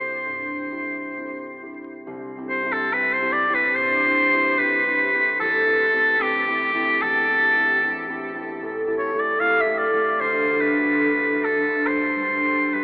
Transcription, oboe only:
0, 0, Header, 1, 2, 480
1, 0, Start_track
1, 0, Key_signature, 0, "major"
1, 0, Tempo, 903614
1, 1099, Time_signature, 4, 2, 24, 8
1, 1099, Tempo, 855920
1, 1579, Tempo, 832178
1, 2539, Tempo, 809717
1, 3979, Tempo, 794702
1, 5899, Tempo, 845070
1, 7395, End_track
2, 0, Start_track
2, 0, Title_t, "Oboe"
2, 0, Program_c, 0, 68
2, 0, Note_on_c, 0, 72, 63
2, 861, Note_off_c, 0, 72, 0
2, 1338, Note_on_c, 0, 72, 90
2, 1467, Note_on_c, 0, 69, 81
2, 1476, Note_off_c, 0, 72, 0
2, 1581, Note_on_c, 0, 71, 96
2, 1590, Note_off_c, 0, 69, 0
2, 1697, Note_on_c, 0, 72, 93
2, 1706, Note_off_c, 0, 71, 0
2, 1811, Note_on_c, 0, 74, 102
2, 1820, Note_off_c, 0, 72, 0
2, 1935, Note_on_c, 0, 71, 89
2, 1944, Note_off_c, 0, 74, 0
2, 2056, Note_on_c, 0, 72, 107
2, 2064, Note_off_c, 0, 71, 0
2, 2536, Note_on_c, 0, 71, 97
2, 2545, Note_off_c, 0, 72, 0
2, 3015, Note_off_c, 0, 71, 0
2, 3018, Note_on_c, 0, 69, 101
2, 3502, Note_on_c, 0, 67, 103
2, 3511, Note_off_c, 0, 69, 0
2, 3977, Note_on_c, 0, 69, 102
2, 3986, Note_off_c, 0, 67, 0
2, 4697, Note_off_c, 0, 69, 0
2, 5167, Note_on_c, 0, 73, 86
2, 5293, Note_on_c, 0, 74, 90
2, 5302, Note_off_c, 0, 73, 0
2, 5419, Note_on_c, 0, 77, 109
2, 5428, Note_off_c, 0, 74, 0
2, 5541, Note_on_c, 0, 76, 91
2, 5550, Note_off_c, 0, 77, 0
2, 5648, Note_on_c, 0, 74, 93
2, 5657, Note_off_c, 0, 76, 0
2, 5904, Note_on_c, 0, 72, 87
2, 5912, Note_off_c, 0, 74, 0
2, 6132, Note_on_c, 0, 71, 83
2, 6140, Note_off_c, 0, 72, 0
2, 6608, Note_on_c, 0, 69, 72
2, 6616, Note_off_c, 0, 71, 0
2, 6848, Note_on_c, 0, 72, 85
2, 6857, Note_off_c, 0, 69, 0
2, 7342, Note_on_c, 0, 71, 67
2, 7350, Note_off_c, 0, 72, 0
2, 7395, Note_off_c, 0, 71, 0
2, 7395, End_track
0, 0, End_of_file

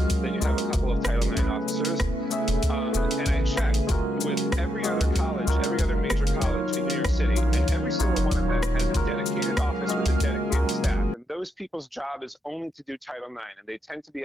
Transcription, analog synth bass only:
0, 0, Header, 1, 2, 480
1, 0, Start_track
1, 0, Key_signature, 6, "major"
1, 0, Tempo, 631579
1, 1040, Time_signature, 4, 2, 24, 8
1, 8466, End_track
2, 0, Start_track
2, 0, Title_t, "Analog synth bass"
2, 0, Program_c, 0, 38
2, 318, Note_on_c, 0, 37, 100
2, 406, Note_off_c, 0, 37, 0
2, 559, Note_on_c, 0, 30, 96
2, 729, Note_off_c, 0, 30, 0
2, 798, Note_on_c, 0, 30, 89
2, 968, Note_off_c, 0, 30, 0
2, 1039, Note_on_c, 0, 33, 92
2, 1127, Note_off_c, 0, 33, 0
2, 1519, Note_on_c, 0, 28, 84
2, 1607, Note_off_c, 0, 28, 0
2, 1885, Note_on_c, 0, 28, 86
2, 1964, Note_off_c, 0, 28, 0
2, 2239, Note_on_c, 0, 28, 96
2, 2327, Note_off_c, 0, 28, 0
2, 2479, Note_on_c, 0, 33, 100
2, 2649, Note_off_c, 0, 33, 0
2, 2719, Note_on_c, 0, 33, 93
2, 2889, Note_off_c, 0, 33, 0
2, 2958, Note_on_c, 0, 30, 86
2, 3046, Note_off_c, 0, 30, 0
2, 3438, Note_on_c, 0, 37, 90
2, 3526, Note_off_c, 0, 37, 0
2, 3805, Note_on_c, 0, 37, 88
2, 3884, Note_off_c, 0, 37, 0
2, 4158, Note_on_c, 0, 37, 95
2, 4246, Note_off_c, 0, 37, 0
2, 4398, Note_on_c, 0, 30, 98
2, 4569, Note_off_c, 0, 30, 0
2, 4641, Note_on_c, 0, 30, 93
2, 4810, Note_off_c, 0, 30, 0
2, 4878, Note_on_c, 0, 27, 83
2, 4966, Note_off_c, 0, 27, 0
2, 5357, Note_on_c, 0, 34, 91
2, 5724, Note_on_c, 0, 37, 87
2, 5735, Note_off_c, 0, 34, 0
2, 5803, Note_off_c, 0, 37, 0
2, 6081, Note_on_c, 0, 34, 101
2, 6168, Note_off_c, 0, 34, 0
2, 6208, Note_on_c, 0, 30, 85
2, 6285, Note_off_c, 0, 30, 0
2, 6317, Note_on_c, 0, 27, 84
2, 6742, Note_off_c, 0, 27, 0
2, 6797, Note_on_c, 0, 30, 89
2, 6886, Note_off_c, 0, 30, 0
2, 7276, Note_on_c, 0, 37, 86
2, 7365, Note_off_c, 0, 37, 0
2, 7644, Note_on_c, 0, 37, 84
2, 7723, Note_off_c, 0, 37, 0
2, 7997, Note_on_c, 0, 37, 100
2, 8086, Note_off_c, 0, 37, 0
2, 8237, Note_on_c, 0, 30, 102
2, 8408, Note_off_c, 0, 30, 0
2, 8466, End_track
0, 0, End_of_file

